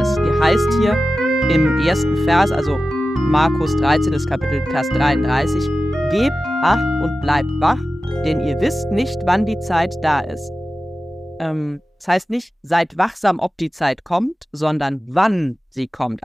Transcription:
Already playing: C2 G#3 F4
0.16 F1 G#4
0.42 F4
0.68 A#3
0.92 F1 C5
1.17 C4 C5
1.42 C2 D#4
1.65 A#4
1.90 F1 D#4 G#4
2.17 D#4
2.42 F4
2.64 F1 G4
2.91 C4
3.15 C2 D#4 F4
3.66 F1 D#4 G#4
3.91 D#4
4.15 F4
4.41 F1 C5
4.66 C4 C5
4.91 C2 D#4
5.16 G#4
5.41 F1 D#4
5.66 D#4
5.93 F4 D#5
6.18 F1 F5
6.44 C4
6.70 C2 D#4
7.21 F1 D#4
7.49 D#4
7.76 F4
8.03 F1 F4
8.07 G#4 C5
8.16 F5

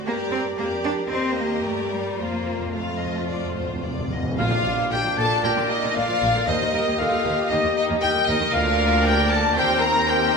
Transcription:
0.05 G2 A#3 G4 A#4 D5
0.32 C4
0.57 F2 A#3 G4 A#4 D5
0.84 D4
1.10 D#2 C4 G4 A#4 D#5
1.37 A#3
1.64 G2 A3 D5
1.91 G3
2.18 F2 A#3 F4 C5
2.27 F2
2.43 F2
2.50 F2
2.59 F2
2.66 F2
2.72 F2 A3 F4 C5 F5
2.82 F2
2.89 F2
2.98 F2 D#5
3.05 F2
3.13 F2
3.21 F2
3.27 F2 D5
3.38 F2
3.45 F2
3.52 F2 C5
3.60 F2
3.67 F2
3.75 F2
3.83 F2 D5
3.90 F2
3.99 F2
4.07 F2
4.11 F2 D#5
4.23 F2
4.31 F2
4.37 A#1 A#2 A#3 D4 F4 D5 F5
4.51 A#2 D3
4.65 A#1 A#2 F3
4.79 A#2 A#3
4.91 A#1 A#2 D3 G4 G5
5.05 A#2 F3
5.17 A#1 A#2 A#3 A4 A5
5.43 A#1 A#2 A#3 G4 A#4 G5
5.57 A#2 D3
5.70 D#4 D#5
5.83 A#2 A#3
5.96 A#1 A#2 D3 F4 D5 F5
6.09 A#2 F3
6.22 A#1 A#2 A#3
6.35 A#2 D3
6.48 D#2 A#3 D#4 G4 C5 D#5
6.61 D#2 D#3
6.73 D#2 G3 A#4
6.86 D#2 A#3
6.99 D#2 D#3 F4 A4 F5
7.11 D#2 G3
7.24 D#2 A#3 G4
7.50 D#2 A#3 D#4 D#5
7.63 D#2 D#3
7.76 D#4 D#5
7.89 D#2 A#3
8.02 D#2 D#3 G4 A#4 G5
8.15 D#2 G3
8.27 D#2 A#3 D#4 D#5
8.41 D#2 D#3
8.53 D2 A#3 D4 F4 A#4 D5 F5
9.04 G4 G5
9.30 A4 A5
9.55 D#2 C4 D#4 G4 A#4 C5 G5
9.81 A#4 A#5
10.07 C4 G4 A#4 G5

